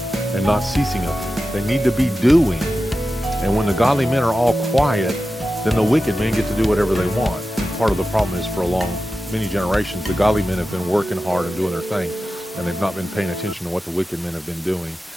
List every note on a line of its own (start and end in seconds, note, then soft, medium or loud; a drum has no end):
0.00 0.11 A3 medium
0.00 0.12 B3 medium
0.00 0.77 B3 medium
0.00 0.12 E4 medium
0.00 0.77 E4 medium
0.00 0.76 A4 medium
0.00 0.13 B4 medium
0.00 0.16 B4 medium
0.00 0.77 E5 medium
0.12 0.39 B1 medium
0.12 0.28 A3 medium
0.12 0.29 B3 medium
0.12 0.28 E4 medium
0.12 0.26 B4 medium
0.12 0.46 C#5 medium
0.12 snare loud
0.12 shaker medium
0.28 0.43 B3 soft
0.28 0.44 E4 soft
0.28 0.44 B4 soft
0.28 shaker soft
0.43 0.70 E1 loud
0.43 0.59 A3 medium
0.43 0.60 B3 medium
0.43 0.59 E4 medium
0.43 0.57 B4 medium
0.43 0.76 G#5 loud
0.59 0.76 B3 soft
0.59 0.75 E4 soft
0.59 0.75 B4 medium
0.59 shaker medium
0.74 1.13 F#1 loud
0.74 1.21 F#2 medium
0.74 1.22 C#3 medium
0.74 0.96 A3 medium
0.74 1.22 A3 medium
0.74 1.22 C#4 medium
0.74 0.96 F#4 medium
0.74 1.21 F#4 medium
0.74 0.96 G#4 medium
0.74 1.20 G#4 medium
0.74 0.97 C#5 medium
0.74 1.04 F#5 loud
0.74 kick loud
0.74 shaker medium
0.91 shaker medium
1.05 1.89 A3 medium
1.05 1.90 F#4 medium
1.05 1.90 G#4 medium
1.05 1.38 E5 medium
1.05 1.91 C#6 medium
1.05 shaker medium
1.21 1.95 F#1 medium
1.21 1.37 A3 soft
1.21 1.38 C#4 soft
1.21 1.37 F#4 medium
1.21 1.37 G#4 medium
1.21 shaker medium
1.37 1.68 F#2 medium
1.37 1.68 C#3 medium
1.37 1.67 A3 medium
1.37 1.68 F#4 medium
1.37 1.69 G#4 medium
1.37 1.66 D5 medium
1.37 snare loud
1.37 shaker medium
1.52 shaker soft
1.68 2.29 A3 medium
1.68 2.29 C#4 medium
1.68 2.30 F#4 medium
1.68 2.31 G#4 medium
1.68 2.64 C#5 medium
1.68 shaker medium
1.84 shaker medium
1.99 2.32 F#2 loud
1.99 shaker medium
2.15 snare soft
2.15 shaker medium
2.30 2.55 F#1 medium
2.30 2.61 A3 medium
2.30 2.61 C#4 medium
2.30 2.61 F#4 medium
2.30 2.62 G#4 medium
2.30 kick medium
2.30 shaker soft
2.45 shaker medium
2.61 2.87 G#1 medium
2.61 2.77 F#2 medium
2.61 2.77 C#3 medium
2.61 2.77 A3 medium
2.61 2.77 C#4 medium
2.61 2.76 F#4 medium
2.61 2.75 G#4 medium
2.61 2.93 A4 medium
2.61 snare loud
2.61 shaker medium
2.76 2.91 A3 soft
2.76 2.92 C#4 soft
2.76 2.92 F#4 medium
2.76 2.92 G#4 medium
2.76 shaker soft
2.91 3.56 E1 loud
2.91 3.07 E3 medium
2.91 3.08 A3 medium
2.91 3.41 B3 medium
2.91 3.41 E4 medium
2.91 3.07 E4 medium
2.91 3.42 A4 medium
2.91 3.24 B4 medium
2.91 3.06 B4 medium
2.91 3.42 E5 medium
2.91 kick loud
3.07 3.22 A3 soft
3.07 3.23 E4 soft
3.07 3.23 B4 medium
3.07 shaker medium
3.23 3.52 E3 medium
3.23 3.53 A3 medium
3.23 3.54 E4 loud
3.23 3.54 B4 medium
3.23 3.55 F#5 loud
3.23 shaker medium
3.39 shaker medium
3.53 3.69 E3 medium
3.53 3.69 A3 medium
3.53 4.37 B3 medium
3.53 4.38 E4 medium
3.53 3.69 E4 medium
3.53 4.38 A4 medium
3.53 3.67 B4 medium
3.53 4.38 E5 medium
3.53 3.69 E5 medium
3.53 shaker medium
3.69 4.43 E2 medium
3.69 3.84 A3 soft
3.69 3.84 E4 soft
3.69 3.84 B4 medium
3.69 shaker medium
3.84 4.14 E3 medium
3.84 4.15 A3 medium
3.84 4.15 E4 medium
3.84 4.16 B4 medium
3.84 4.49 E5 medium
3.84 snare loud
3.84 shaker medium
4.00 shaker soft
4.15 4.76 E3 medium
4.15 4.77 A3 medium
4.15 4.78 E4 medium
4.15 4.79 B4 medium
4.31 shaker medium
4.47 4.72 E3 loud
4.47 4.79 C#5 medium
4.47 shaker medium
4.63 snare soft
4.63 shaker medium
4.77 5.10 A2 medium
4.77 5.07 E3 medium
4.77 5.08 A3 medium
4.77 5.09 E4 medium
4.77 5.07 B4 medium
4.77 5.09 B4 medium
4.77 kick medium
4.77 shaker soft
4.93 shaker medium
5.09 5.34 A1 medium
5.09 5.24 E3 medium
5.09 5.24 A3 medium
5.09 5.24 E4 medium
5.09 5.41 B4 medium
5.09 5.23 B4 medium
5.09 snare loud
5.09 shaker medium
5.24 5.38 A3 soft
5.24 5.39 E4 medium
5.24 5.39 B4 medium
5.24 shaker soft
5.38 5.71 A1 medium
5.38 5.54 E3 medium
5.38 5.55 A3 medium
5.38 5.55 E4 medium
5.38 5.53 B4 medium
5.38 5.72 F#5 medium
5.54 5.71 A3 soft
5.54 5.71 E4 soft
5.54 5.70 B4 soft
5.54 shaker medium
5.70 6.09 B1 loud
5.70 6.17 B2 medium
5.70 6.17 F#3 medium
5.70 5.91 B3 medium
5.70 5.92 D4 medium
5.70 6.17 D4 medium
5.70 5.92 F#4 medium
5.70 6.17 F#4 medium
5.70 6.16 B4 medium
5.70 5.92 D5 medium
5.70 6.35 E5 medium
5.70 kick loud
5.70 shaker medium
5.87 shaker medium
6.01 6.85 B3 medium
6.01 6.85 D4 medium
6.01 6.86 F#4 medium
6.01 6.86 D5 medium
6.01 shaker medium
6.17 6.91 F#1 loud
6.17 6.33 D4 soft
6.17 6.33 F#4 soft
6.17 6.33 B4 medium
6.17 shaker medium
6.33 6.64 B2 medium
6.33 6.62 F#3 medium
6.33 6.63 D4 medium
6.33 6.64 F#4 medium
6.33 6.65 B4 medium
6.33 6.65 D5 medium
6.33 snare loud
6.33 shaker medium
6.48 shaker soft
6.64 6.95 F#3 medium
6.64 6.95 F#4 medium
6.64 7.84 A4 medium
6.64 6.96 B4 medium
6.64 kick medium
6.64 shaker medium
6.80 shaker medium
6.94 7.20 A1 loud
6.94 7.26 A2 medium
6.94 7.26 E3 medium
6.94 7.93 A3 medium
6.94 7.24 A3 medium
6.94 7.94 C#4 medium
6.94 7.26 C#4 medium
6.94 7.94 E4 medium
6.94 7.26 E4 medium
6.94 7.26 A4 medium
6.94 7.94 C#5 medium
6.94 shaker medium
7.11 shaker medium
7.26 7.51 A2 medium
7.26 7.57 A3 medium
7.26 7.57 C#4 medium
7.26 7.57 E4 medium
7.26 7.57 A4 medium
7.26 kick medium
7.42 shaker medium
7.57 7.70 A1 medium
7.57 7.72 A2 medium
7.57 7.72 E3 medium
7.57 7.73 A3 medium
7.57 7.72 C#4 medium
7.57 7.72 E4 medium
7.57 7.71 A4 loud
7.57 snare loud
7.57 shaker medium
7.72 7.86 A3 medium
7.72 7.87 C#4 medium
7.72 7.88 E4 medium
7.72 7.87 A4 medium
7.72 shaker medium
7.87 8.13 G#1 medium
7.87 8.03 A3 medium
7.87 8.03 C#4 medium
7.87 8.03 E4 medium
7.87 8.02 A4 medium
7.87 kick medium
8.03 8.18 A3 soft
8.03 8.18 C#4 medium
8.03 8.18 E4 medium
8.03 8.18 A4 medium
8.03 shaker medium
8.18 8.57 A1 medium
8.18 8.49 A2 medium
8.18 8.50 E3 medium
8.18 8.48 A3 medium
8.18 8.49 C#4 medium
8.18 8.50 E4 medium
8.18 8.50 A4 medium
8.18 kick loud
8.18 shaker medium
8.35 shaker medium
8.49 8.65 A3 medium
8.49 8.65 C#4 medium
8.49 8.65 E4 medium
8.49 8.64 A4 medium
8.49 shaker soft
8.65 8.78 B1 medium
8.65 8.80 A3 soft
8.65 8.80 C#4 medium
8.65 8.81 E4 medium
8.65 8.81 A4 medium
8.65 shaker medium
8.81 9.06 A1 medium
8.81 8.96 A2 medium
8.81 8.96 E3 medium
8.81 8.96 A3 medium
8.81 8.96 C#4 medium
8.81 8.95 E4 medium
8.81 8.94 A4 medium
8.81 cross-stick loud
8.81 shaker medium
8.95 9.28 A3 soft
8.95 9.27 C#4 medium
8.95 9.27 E4 medium
8.95 9.26 A4 medium
8.95 shaker soft
9.12 10.01 A1 medium
9.27 9.59 A3 soft
9.27 9.58 C#4 medium
9.27 9.58 E4 medium
9.27 9.57 A4 medium
9.27 shaker medium
9.43 shaker medium
9.58 9.73 A3 soft
9.58 9.73 C#4 medium
9.58 9.74 E4 soft
9.58 9.74 A4 medium
9.58 shaker soft
9.74 9.89 A3 medium
9.74 9.90 C#4 medium
9.74 9.90 E4 medium
9.74 9.88 A4 medium
9.74 kick medium
9.90 10.04 A3 soft
9.90 10.05 C#4 soft
9.90 10.05 E4 medium
9.90 10.05 A4 medium
9.90 shaker medium
10.05 10.30 B1 medium
10.05 10.36 A2 medium
10.05 10.36 E3 medium
10.05 10.34 A3 medium
10.05 10.35 C#4 medium
10.05 10.36 E4 medium
10.05 10.37 A4 medium
10.05 cross-stick loud
10.05 shaker medium
10.21 shaker soft
10.36 10.61 G#1 medium
10.36 10.51 A3 medium
10.36 10.52 C#4 medium
10.36 10.51 E4 medium
10.36 10.50 A4 medium
10.36 shaker soft
10.51 10.67 A3 soft
10.51 10.67 C#4 soft
10.51 10.67 E4 soft
10.51 10.67 A4 soft
10.51 shaker medium
10.67 10.98 A2 medium
10.67 10.98 E3 medium
10.67 10.96 F#3 medium
10.67 10.97 A3 medium
10.67 10.98 C#4 medium
10.67 10.99 A4 medium
10.97 11.28 F#3 soft
10.97 11.28 A3 soft
10.97 11.29 C#4 medium
10.97 11.30 F#4 medium
10.97 11.29 A4 soft
11.28 11.44 A2 medium
11.28 11.44 E3 medium
11.28 11.45 F#3 medium
11.28 11.44 A3 medium
11.28 11.43 C#4 medium
11.28 11.42 A4 medium
11.28 11.62 B4 medium
11.43 11.76 F#3 soft
11.43 11.75 A3 soft
11.43 11.75 C#4 soft
11.43 11.73 A4 soft
11.62 11.91 A4 medium
11.75 12.07 F#3 soft
11.75 12.07 A3 soft
11.75 12.06 C#4 soft
11.75 12.05 A4 soft
11.92 12.81 A4 medium
12.06 12.20 F#3 soft
12.06 12.21 A3 soft
12.06 12.22 C#4 soft
12.06 12.22 A4 soft
12.22 12.53 F#3 soft
12.22 12.53 A3 soft
12.22 12.53 C#4 soft
12.22 12.53 A4 medium
12.53 12.84 A2 medium
12.53 12.84 E3 medium
12.53 12.82 F#3 medium
12.53 12.83 A3 medium
12.53 12.84 C#4 medium
12.53 12.85 A4 medium
12.83 12.99 F#3 medium
12.83 13.00 A3 medium
12.83 12.99 C#4 medium
12.83 12.98 A4 medium
13.00 13.14 F#3 soft
13.00 13.15 A3 soft
13.00 13.16 C#4 soft
13.00 13.15 A4 soft
13.15 13.45 E3 medium
13.15 13.46 B3 medium
13.15 13.47 E4 medium
13.15 13.47 A4 medium
13.46 13.53 E3 soft
13.46 13.53 B3 soft
13.46 13.53 E4 medium
13.46 13.53 A4 medium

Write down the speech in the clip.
and not ceasingeth. They need to be doing. And when the godly men are all quiet, then the wicked men get to do whatever they want. And part of the problem is for a long, many generations, the godly men have been working hard and doing their thing, and they've not been paying attention to what the wicked men have been doing.